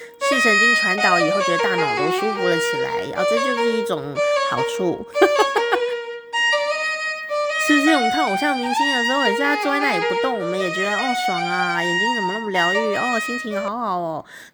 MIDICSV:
0, 0, Header, 1, 2, 480
1, 0, Start_track
1, 0, Tempo, 392670
1, 996, Time_signature, 4, 2, 24, 8
1, 8672, Tempo, 388853
1, 16804, End_track
2, 0, Start_track
2, 0, Title_t, "Violin"
2, 0, Program_c, 0, 40
2, 266, Note_on_c, 0, 73, 96
2, 394, Note_on_c, 0, 75, 109
2, 413, Note_off_c, 0, 73, 0
2, 1117, Note_off_c, 0, 75, 0
2, 1194, Note_on_c, 0, 78, 76
2, 1224, Note_on_c, 0, 75, 92
2, 1242, Note_off_c, 0, 78, 0
2, 1467, Note_on_c, 0, 74, 98
2, 1485, Note_off_c, 0, 75, 0
2, 1714, Note_on_c, 0, 73, 89
2, 1732, Note_off_c, 0, 74, 0
2, 1945, Note_on_c, 0, 70, 90
2, 1964, Note_off_c, 0, 73, 0
2, 2183, Note_on_c, 0, 68, 89
2, 2202, Note_off_c, 0, 70, 0
2, 2414, Note_on_c, 0, 66, 90
2, 2432, Note_off_c, 0, 68, 0
2, 2668, Note_on_c, 0, 67, 89
2, 2687, Note_off_c, 0, 66, 0
2, 2897, Note_off_c, 0, 67, 0
2, 2905, Note_on_c, 0, 70, 91
2, 3586, Note_off_c, 0, 70, 0
2, 3870, Note_on_c, 0, 74, 92
2, 4116, Note_on_c, 0, 73, 89
2, 4134, Note_off_c, 0, 74, 0
2, 4352, Note_off_c, 0, 73, 0
2, 4360, Note_on_c, 0, 70, 77
2, 4585, Note_off_c, 0, 70, 0
2, 5091, Note_on_c, 0, 74, 94
2, 5336, Note_on_c, 0, 73, 94
2, 5354, Note_off_c, 0, 74, 0
2, 5569, Note_off_c, 0, 73, 0
2, 5588, Note_on_c, 0, 70, 69
2, 5799, Note_off_c, 0, 70, 0
2, 6292, Note_on_c, 0, 74, 93
2, 6548, Note_on_c, 0, 73, 97
2, 6566, Note_off_c, 0, 74, 0
2, 6774, Note_off_c, 0, 73, 0
2, 6788, Note_on_c, 0, 70, 75
2, 7443, Note_off_c, 0, 70, 0
2, 7747, Note_on_c, 0, 82, 103
2, 7977, Note_on_c, 0, 74, 93
2, 7995, Note_off_c, 0, 82, 0
2, 8204, Note_on_c, 0, 75, 98
2, 8222, Note_off_c, 0, 74, 0
2, 8678, Note_off_c, 0, 75, 0
2, 8922, Note_on_c, 0, 74, 84
2, 9164, Note_on_c, 0, 75, 99
2, 9182, Note_off_c, 0, 74, 0
2, 9636, Note_on_c, 0, 78, 92
2, 9654, Note_off_c, 0, 75, 0
2, 10123, Note_on_c, 0, 79, 90
2, 10142, Note_off_c, 0, 78, 0
2, 10596, Note_off_c, 0, 79, 0
2, 10604, Note_on_c, 0, 82, 94
2, 11333, Note_on_c, 0, 70, 79
2, 11352, Note_off_c, 0, 82, 0
2, 11503, Note_off_c, 0, 70, 0
2, 11503, Note_on_c, 0, 70, 61
2, 11564, Note_on_c, 0, 68, 82
2, 11582, Note_off_c, 0, 70, 0
2, 11802, Note_on_c, 0, 67, 76
2, 11820, Note_off_c, 0, 68, 0
2, 12028, Note_on_c, 0, 68, 79
2, 12046, Note_off_c, 0, 67, 0
2, 12280, Note_on_c, 0, 70, 80
2, 12298, Note_off_c, 0, 68, 0
2, 12522, Note_off_c, 0, 70, 0
2, 12762, Note_on_c, 0, 74, 77
2, 13004, Note_on_c, 0, 75, 88
2, 13022, Note_off_c, 0, 74, 0
2, 13478, Note_on_c, 0, 78, 88
2, 13496, Note_off_c, 0, 75, 0
2, 13962, Note_on_c, 0, 79, 88
2, 13981, Note_off_c, 0, 78, 0
2, 14442, Note_off_c, 0, 79, 0
2, 14448, Note_on_c, 0, 82, 96
2, 15114, Note_off_c, 0, 82, 0
2, 15411, Note_on_c, 0, 82, 93
2, 15652, Note_on_c, 0, 74, 82
2, 15670, Note_off_c, 0, 82, 0
2, 15886, Note_on_c, 0, 75, 87
2, 15905, Note_off_c, 0, 74, 0
2, 16360, Note_off_c, 0, 75, 0
2, 16601, Note_on_c, 0, 74, 70
2, 16804, Note_off_c, 0, 74, 0
2, 16804, End_track
0, 0, End_of_file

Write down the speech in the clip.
视神经传导以后觉得大脑都舒服了起来，哦，这就是一种好处。是不是？我们看偶像明星的时候，也是他坐在那里不动，我们也觉得哦爽啊，眼睛怎么那么疗愈哦，心情好好哦。